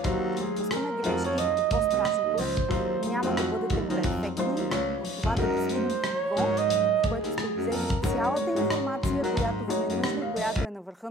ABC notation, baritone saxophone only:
X:1
M:4/4
L:1/16
Q:"Swing 16ths" 1/4=90
K:Ebdor
V:1 name="Baritone saxophone" clef=bass
E,,4 z2 F,,4 C,, C,, z E,, D,,2 | E,,2 z F,,2 z E,, E, F,,2 z E,, D,,2 z F,, | G,,4 z2 A,,4 E,, E,, z G,, F,,2 | G,,2 z A,,2 z G,, G, A,,2 z G,, E,,2 z D,, |]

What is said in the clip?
Ще допускаме грешки и по-страшното, няма да бъдете перфектни в това да достигнете ниво, в което сте обзели цялата информация, която ви е нужна и която е на върха